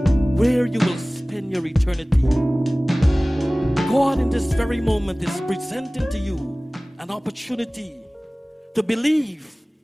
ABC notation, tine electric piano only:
X:1
M:4/4
L:1/16
Q:"Swing 16ths" 1/4=81
K:D
V:1 name="Tine electric piano"
[=C,B,DE]6- [C,B,DE] z4 z [C,B,D_E=E]4 | [D,CEF]2 [D,CE=F^F]4 [CDEF]6- [CDEF] z3 | [=C,B,DE]2 [C,B,DE]4 [C,B,D_E=E]6- [C,B,D_E=E] z3 |]